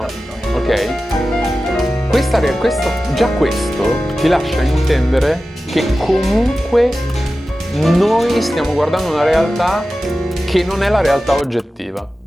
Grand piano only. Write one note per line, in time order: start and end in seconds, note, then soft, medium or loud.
0.43 1.08 F4 medium
0.43 1.08 G#4 medium
0.43 0.67 C#5 medium
0.65 0.89 D#5 medium
0.88 1.12 F5 medium
1.11 1.63 F3 medium
1.11 1.63 G3 medium
1.11 1.63 B3 medium
1.11 1.64 D#4 medium
1.11 1.77 A#4 medium
1.11 1.77 B4 medium
1.11 1.16 G5 loud
1.32 1.44 F5 loud
1.42 1.64 G5 loud
1.64 1.78 F#3 medium
1.64 1.78 A#3 medium
1.64 1.78 C4 medium
1.64 1.78 F4 medium
1.64 1.78 F5 medium
1.74 2.08 D#5 loud
1.79 2.13 F#4 medium
1.79 2.43 A#4 medium
2.10 2.47 C5 medium
2.14 2.35 D#4 medium
2.14 2.46 F#4 medium
2.36 2.47 F#3 medium
2.36 2.47 A3 medium
2.36 2.47 C#4 medium
2.36 2.47 D#4 medium
2.42 2.68 C#5 loud
2.47 3.12 F#4 medium
2.47 2.82 A4 medium
2.65 2.80 D#5 loud
2.78 3.15 F5 loud
2.83 3.14 A4 medium
2.83 3.14 C#5 medium
3.13 3.50 G#4 medium
3.13 3.46 D#5 medium
3.17 4.12 G#3 medium
3.17 4.12 A#3 medium
3.17 4.12 C#4 medium
3.17 3.85 D#4 medium
3.17 3.81 C5 medium
3.46 3.83 C#5 medium
3.51 4.15 F4 medium
3.51 3.85 G#4 medium
3.82 4.15 C5 medium
3.86 4.50 D#4 medium
3.86 4.19 G#4 medium
4.17 4.51 F4 medium
4.17 4.51 G#4 medium
4.17 4.53 C#5 loud
4.52 4.76 D#4 medium
4.52 4.76 F#4 medium
4.52 4.57 C5 medium
4.74 5.19 D#4 medium
4.74 5.19 F#4 medium
4.74 5.18 A#4 medium
5.79 5.89 A#2 medium
5.79 5.89 G#3 medium
5.79 5.89 C4 medium
5.79 5.89 C#4 medium
5.79 5.90 D#4 medium
6.13 6.44 C5 medium
6.48 6.90 C#5 loud
6.95 7.15 C5 medium
7.15 7.26 G#4 medium
7.49 7.81 C#5 medium
7.82 7.94 A3 medium
7.82 7.94 B3 medium
7.82 7.94 D4 medium
7.82 7.94 F4 medium
7.82 8.27 D5 medium
8.28 8.49 A3 medium
8.28 8.49 B3 medium
8.28 8.49 D4 medium
8.28 8.49 F4 medium
8.28 8.52 C#5 medium
8.52 8.64 B4 medium
8.87 9.19 D#5 medium
9.20 9.64 F5 medium
9.33 9.53 G#3 medium
9.33 9.53 A#3 medium
9.33 9.53 C#4 medium
9.33 9.53 F4 medium
9.71 9.90 D#5 medium
9.91 9.98 C#5 medium
10.03 10.71 F#3 medium
10.03 10.70 A#3 medium
10.03 10.71 C#4 medium
10.03 10.71 F4 medium
11.07 11.27 D5 medium
11.28 11.39 C5 medium